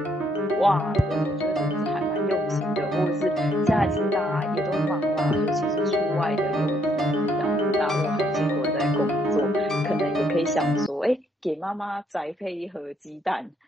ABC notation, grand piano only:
X:1
M:6/4
L:1/8
Q:1/4=199
K:Fdor
V:1 name="Grand piano"
F E z G z2 G D z E D z | F E z G z2 G D z E D z | F E z G z2 G D z E D z | F E z G z2 G D z E D z |
F E z G z2 G D z E D z | F E z G z2 G D z E D z |]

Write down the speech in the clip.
哇，这我觉得真的是还蛮用心的，或者是现在其实大家也都忙啦，尤其是出外的游子这样子，大家都很辛苦的在工作，可能也可以想说，哎，给妈妈宅配一盒鸡蛋。